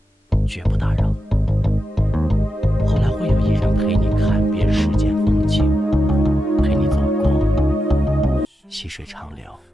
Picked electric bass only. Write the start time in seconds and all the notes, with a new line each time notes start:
0.32 G#1
0.65 G#1
0.82 G#1
0.98 G#1
1.31 G#1
1.48 G#1
1.64 G#1
1.97 G#1
2.14 D#2
2.30 G#1
2.63 G#1
2.80 G#1
2.96 G#1
3.29 G#1
3.45 G#1
3.62 G#1
3.95 G#1
4.11 G#1
4.28 G#1
4.61 G#1
4.77 D#2
4.94 G#1
5.27 G#1
5.43 G#1
5.60 C#2
5.92 C#2
6.09 C#2
6.25 C#2
6.58 C#2
6.75 C#2
6.91 C#2
7.24 C#2
7.41 G#1
7.57 C#2
7.90 C#2
8.07 C#2
8.23 C2